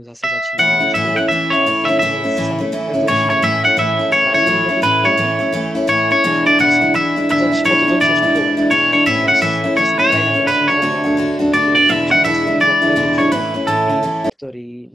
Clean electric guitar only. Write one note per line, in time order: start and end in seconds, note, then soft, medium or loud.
0.24 0.59 E5 medium
0.59 0.94 F#5 loud
0.94 1.16 E5 medium
1.16 1.28 F#5 medium
1.28 1.52 E5 medium
1.50 1.88 C#5 medium
1.85 1.98 E5 medium
1.99 3.24 E5 medium
3.08 3.29 C#5 loud
3.30 3.43 C#5 medium
3.44 3.64 E5 loud
3.65 3.76 F#5 medium
3.79 4.12 E5 loud
4.12 4.33 C#5 loud
4.34 4.79 C#5 loud
4.83 5.06 B4 loud
5.05 5.72 C#5 medium
5.89 6.09 C#5 medium
6.12 6.46 C#5 medium
6.47 6.60 D5 loud
6.61 6.93 F#5 medium
6.95 7.30 E5 loud
7.31 7.64 E5 loud
7.66 8.01 C#5 loud
8.01 8.68 D5 medium
8.71 8.92 C#5 medium
8.93 9.06 C#5 medium
9.06 9.28 E5 loud
9.28 9.42 F#5 medium
9.42 9.76 E5 medium
9.77 9.98 C#5 medium
9.99 10.49 C#5 loud
10.47 10.68 B4 loud
10.68 11.36 C#5 medium
11.54 11.74 D5 medium
11.75 11.89 D5 medium
11.89 12.11 E5 loud
12.11 12.24 F#5 loud
12.25 12.58 E5 medium
12.61 13.20 D5 loud
13.18 13.32 C#5 medium
13.32 13.68 B4 loud
13.67 14.30 A4 medium